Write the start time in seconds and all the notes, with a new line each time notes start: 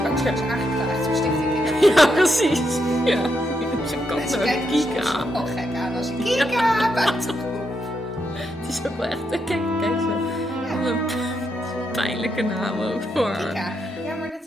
Already playing: E2 D4 E4 G4 B4
0.09 C2 C4 C5 A5
0.29 A4
0.48 E4
0.67 A4
0.86 E4 C5
1.05 A4
1.25 D#2 D#4 B4
1.46 A4
1.66 F#4
1.86 A4
2.08 D#4 B4
2.29 A4
2.50 E2 B3 G5
2.70 G4
2.92 E4
3.13 G4
3.34 E4 B4
3.55 G4
3.77 A1 D4 A4 F#5
4.00 F#4
4.23 F#3 C4
4.45 F#4
4.70 A4
4.95 F#4
5.19 B1 B3 G4 E5
5.44 B4
5.70 E4
5.95 B4
6.19 G4
6.44 B4
6.68 B1 F#4 D#5
6.93 B4
7.19 D#4 G4
7.44 B4
7.70 F#4 A4
7.94 B4
8.16 E2 A3 G4
8.59 B3 G4
9.01 E4 G4 A4
9.45 G2 G3 E4 B4
9.88 B3
10.29 E4 B4
10.50 C4
10.67 F#2 B3 D#4 D#5
11.10 B3
11.31 C4
11.50 F#3 B3
11.88 F#3 A3 B3
12.31 F#3
12.72 D#4
13.13 G2 E3 E5
13.54 G3 B3
13.95 B3 E4 B4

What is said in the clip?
word ik straks aangeklaagd door Stichting Ja, Kinderporno. precies. Ja. Zijn kat Mensen nou kijken me soms wel gek aan als ik Kika buiten roep. Het is ook wel echt... Kijk, kijk ze. Ja. Pijnlijke naam ook voor. Kika. Ja, maar dat